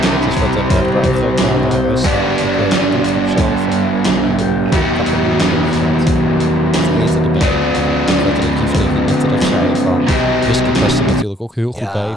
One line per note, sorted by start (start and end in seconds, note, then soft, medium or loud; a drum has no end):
0.00 2.02 C3 medium
0.00 2.05 G3 medium
0.00 2.03 C4 medium
0.00 2.03 E4 loud
0.00 snare loud
0.00 open hi-hat medium
0.04 0.33 C2 medium
0.04 0.74 B4 medium
0.37 0.66 C2 medium
0.37 kick medium
0.37 open hi-hat soft
0.70 1.00 G1 medium
0.70 1.39 C5 medium
0.70 kick loud
0.70 open hi-hat medium
1.04 1.33 C2 medium
1.04 kick medium
1.04 open hi-hat medium
1.38 1.67 C2 medium
1.38 1.73 B4 medium
1.38 snare loud
1.38 open hi-hat medium
1.71 2.01 C2 medium
1.71 2.03 C5 medium
1.71 open hi-hat medium
2.04 2.34 G1 medium
2.04 4.71 G2 medium
2.04 4.71 D3 loud
2.04 4.73 G3 medium
2.04 4.72 B3 medium
2.04 4.74 D4 loud
2.04 2.72 D5 medium
2.04 kick loud
2.04 open hi-hat medium
2.38 2.68 G1 medium
2.38 open hi-hat medium
2.71 3.01 G1 medium
2.71 3.40 D5 medium
2.71 snare loud
2.71 open hi-hat medium
3.04 3.34 G1 medium
3.04 open hi-hat medium
3.38 3.68 G1 medium
3.38 4.09 B4 medium
3.38 kick loud
3.38 open hi-hat medium
3.72 4.02 G2 medium
3.72 open hi-hat medium
4.04 4.64 B1 medium
4.04 4.41 A4 medium
4.04 snare loud
4.04 open hi-hat medium
4.39 4.74 G4 medium
4.39 open hi-hat soft
4.72 5.02 E1 medium
4.72 7.38 E3 medium
4.72 7.41 G3 loud
4.72 7.39 B3 medium
4.72 7.40 E4 medium
4.72 5.23 G4 medium
4.72 kick loud
4.72 open hi-hat medium
5.06 5.36 E1 medium
5.06 open hi-hat medium
5.23 5.43 F#4 medium
5.40 5.69 E1 medium
5.40 6.03 B4 medium
5.40 snare loud
5.40 open hi-hat medium
5.73 6.03 E1 medium
5.73 open hi-hat soft
6.07 6.36 B1 medium
6.07 kick loud
6.07 open hi-hat medium
6.40 6.70 E1 medium
6.40 open hi-hat medium
6.74 7.04 E1 medium
6.74 7.41 B4 medium
6.74 snare loud
6.74 open hi-hat medium
7.07 7.37 E1 medium
7.07 open hi-hat medium
7.41 7.70 D2 medium
7.41 10.06 D3 medium
7.41 10.07 A3 loud
7.41 10.07 C4 loud
7.41 10.08 F#4 medium
7.41 8.08 D5 loud
7.41 kick loud
7.41 open hi-hat medium
7.75 8.04 D2 medium
7.75 open hi-hat medium
8.07 8.37 D2 medium
8.07 8.42 D5 loud
8.07 snare loud
8.07 open hi-hat medium
8.41 8.70 D2 medium
8.41 8.77 B4 medium
8.41 open hi-hat medium
8.75 9.04 D2 medium
8.75 10.10 A4 medium
8.75 kick loud
8.75 open hi-hat medium
9.08 9.38 D3 medium
9.08 open hi-hat medium
9.41 10.00 G2 medium
9.41 snare loud
9.41 open hi-hat medium
9.75 open hi-hat medium
10.07 10.38 C2 medium
10.07 11.22 C3 medium
10.07 11.22 E3 medium
10.07 11.22 G3 medium
10.07 11.22 C4 medium
10.07 11.22 E4 medium
10.07 11.22 G4 medium
10.07 kick loud
10.07 open hi-hat medium
10.42 10.72 C2 medium
10.42 open hi-hat medium
10.75 11.05 C2 medium
10.75 snare loud
10.75 open hi-hat medium
11.09 11.22 C2 medium
11.09 kick medium
11.09 open hi-hat soft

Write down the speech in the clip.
Het is wat uh, ruiger qua eh, uitstraling. Ook eh, de doelgroep zelf. eh, hè, een kapper die hierboven zat. eh, het eten erbij. Maar ook wat Rajiv denk ik net terecht zei van... Whisky past er natuurlijk ook heel goed Ja, bij.